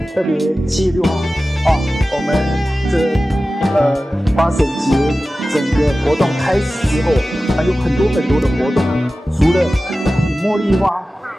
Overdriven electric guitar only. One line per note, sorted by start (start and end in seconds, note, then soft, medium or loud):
0.00 0.37 E4 loud
1.05 1.22 D5 medium
1.23 1.37 A4 loud
1.39 1.55 D5 loud
1.56 1.70 A4 medium
1.70 1.86 D5 loud
1.87 2.01 A4 medium
2.03 3.91 G4 loud
4.60 4.91 A5 loud
4.93 5.09 G5 medium
5.10 5.26 E5 medium
5.26 5.41 D5 medium
5.43 5.56 C5 medium
5.58 5.75 B4 medium
5.75 5.90 A4 medium
5.90 6.07 G4 medium
6.07 6.20 E4 medium
6.21 6.37 D4 medium
6.39 6.53 C4 medium
6.53 6.71 B3 loud
6.71 6.84 A#3 loud
6.87 7.17 A3 loud
7.18 9.06 B3 loud
9.43 9.61 A4 loud
9.61 9.74 B4 medium
9.76 9.92 D5 loud
9.92 10.85 E5 loud